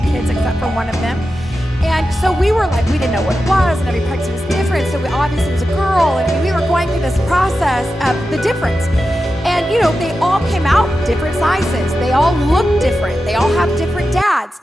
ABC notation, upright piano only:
X:1
M:12/8
L:1/16
Q:3/8=67
K:Emix
V:1 name="Upright piano"
z2 e2 [=f^f]8- [=f^f] g2 f2 e3 e4 | [FGd]2 [FGc]2 [FGd]2 [FGd]2 [FGd]2 [FGd]2 [FGd]2 [FGd]2 [FGd]2 [FGd]2 [FGd]2 [FGd]2 | [=GBc]2 [GBc]2 [GBc]2 [GBc]2 [GBc]2 [GBc]2 [GBc]2 [GBc]2 [GBc]2 [GBc]2 [GBc]2 [GBc]2 | [FGd]2 [FGd]2 [FGd]2 [FGd]2 [FGd]2 [FGd]2 [FGe]2 [FGd]2 [FGd]2 [FGd]2 [FGd]2 [FGd]2 |]
V:2 name="Upright piano" clef=bass
[F,G,D]6 [F,G,D]2 z16 | z24 | z24 | z24 |]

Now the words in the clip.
kids except for one of them. And so we were like, we didn't know what it was, and every pregnancy was different. So we obviously was a girl, and I mean, we were going through this process of the difference. And you know, they all came out different sizes. They all look different. They all have different dads.